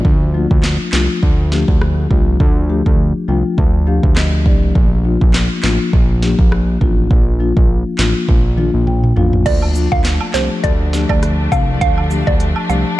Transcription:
0.05 analog synth bass D2, kick
0.34 marimba F3 A3 D4 F4
0.51 analog synth bass D2, kick
0.63 snare, clap
0.93 analog synth bass C2, marimba F3 A3 D4 F4, snare, clap
1.23 analog synth bass D2, kick
1.52 marimba F3 A3 D4 G4, snare
1.68 analog synth bass D2, kick
1.81 cross-stick
2.11 analog synth bass C2, marimba F3 A3 D4 F4, kick
2.40 analog synth bass D2, kick
2.69 marimba F3 A3 D4 G4
2.86 analog synth bass D2, kick
3.28 analog synth bass C2, marimba F3 A3 D4 F4 G5
3.58 analog synth bass D2, marimba A5, kick
3.87 marimba F3 A3 D4 G4 F5
4.03 analog synth bass D2, kick
4.16 marimba D#5, cross-stick, snare, clap
4.45 analog synth bass C2, marimba F3 A3 D4 G4 D5, kick
4.75 analog synth bass A#1, kick
5.04 marimba F3 A#3 D4 F4
5.21 analog synth bass A#1, kick
5.34 snare, clap
5.63 analog synth bass A1, marimba F3 A#3 D4 F4, snare, clap
5.93 analog synth bass A#1, kick
6.22 marimba F3 A#3 D4 G4, snare
6.39 analog synth bass A#1, kick
6.52 cross-stick
6.81 analog synth bass A1, marimba F3 A#3 D4 F4, kick
7.11 analog synth bass A#1, kick
7.40 marimba F3 A#3 D4 F4
7.57 analog synth bass A#1, kick
7.99 analog synth bass A1, marimba F3 A#3 D4 F4, snare, clap
8.28 analog synth bass A#1, kick, high tom
8.57 marimba F3 A#3 D4 F4, mid tom
8.74 analog synth bass A#1
8.87 marimba G5, mid tom
9.04 mid tom
9.16 analog synth bass A1, marimba F3 A#3 D4 F4 F5, floor tom
9.33 floor tom
9.46 analog synth bass D2, string section F3 A3 D4, synth pluck D5, kick, closed hi-hat, crash
9.62 high woodblock
9.75 marimba F3 A3 D4 F4, cabasa
9.92 analog synth bass D2, synth pluck F5, kick
10.05 snare, clap, closed hi-hat
10.21 high woodblock
10.34 analog synth bass C2, marimba F3 A3 D4 G4, synth pluck C5, snare, clap, cabasa
10.64 analog synth bass D2, synth pluck D5, kick, closed hi-hat
10.93 marimba F3 A3 D4 G4, snare, cabasa
11.09 analog synth bass D2, synth pluck D5, kick, high woodblock
11.23 cross-stick, closed hi-hat
11.52 analog synth bass C2, marimba F3 A3 D4 G4, synth pluck F5, kick, cabasa, high woodblock
11.81 analog synth bass D2, synth pluck F5, kick, closed hi-hat
11.98 high woodblock
12.11 marimba F3 A3 D4 G4, cabasa
12.27 analog synth bass D2, synth pluck D5, kick
12.40 closed hi-hat
12.56 high woodblock
12.69 analog synth bass C2, marimba F3 A3 D4 G4, synth pluck F5, cabasa

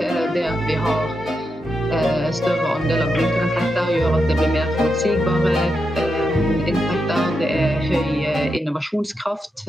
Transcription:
Already playing: harp A2 A3 C4 D#4
0.09 viola section C4, harp F4, cello section F4, violin section D#5 F5
0.29 harp D#4
0.47 double bass section A1, harp A2, cello section A4
0.65 harp A3
0.85 harp C4, viola section C4, violin section D#5 F5
1.06 harp D#4
1.26 viola section C4, harp F4, violin section D#5 F5
1.45 harp D#4
1.64 double bass section A#1, harp A#2, cello section G4
1.83 harp F3
2.03 harp A#3, viola section A#3, cello section F4, violin section C#5 F5
2.23 harp C#4, cello section A#4
2.42 viola section A#3, harp F4, violin section C#5 F5, cello section C#5
2.62 harp C#4
2.80 double bass section A#1, harp A#2, cello section D#5
2.99 harp F3
3.19 harp A#3, viola section A#3, violin section C#5 F5, cello section C#5
3.40 harp C#4
3.60 viola section A#3, harp F4, cello section C5, violin section C#5 F5
3.79 harp C#4
3.98 double bass section D#2, harp D#3, cello section A#4
4.17 harp A#3, cello section A#4
4.37 viola section A#3, harp D#4, violin section D#5 G5
4.57 harp G4
4.77 viola section A#3, harp A#4, cello section C5, violin section D#5 G5
4.97 harp G4
5.15 double bass section D#2, harp D#3, cello section A#4
5.34 harp A#3
5.54 viola section A#3, harp D#4, violin section D#5 G5
5.75 harp G4, cello section G#4
5.96 viola section A#3, cello section G4, harp A#4, violin section D#5 G5
6.16 harp G4
6.35 double bass section G#1, harp G#2, timpani G#2, cello section D#4
6.54 harp D#3
6.74 harp C4, viola section C4, cello section G#4, violin section D#5 G#5
6.94 harp D#4, cello section G4
7.15 viola section C4, cello section F4, harp G#4, violin section D#5 G#5
7.34 cello section C#4, harp D#4
7.53 double bass section C#2, harp C#3, cello section D#4
7.73 harp A#3
7.93 cello section C#4, viola section C#4, harp C#4, violin section F5 A#5
8.14 harp F4
8.34 double bass section D#2, harp D#3, cello section C4, viola section C#4, violin section E5 G5

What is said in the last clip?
Eh, det at vi har eh, større andel av brukerinntekter gjør at det blir mer forutsigbare eh, inntekter. Det er høy eh, innovasjonskraft.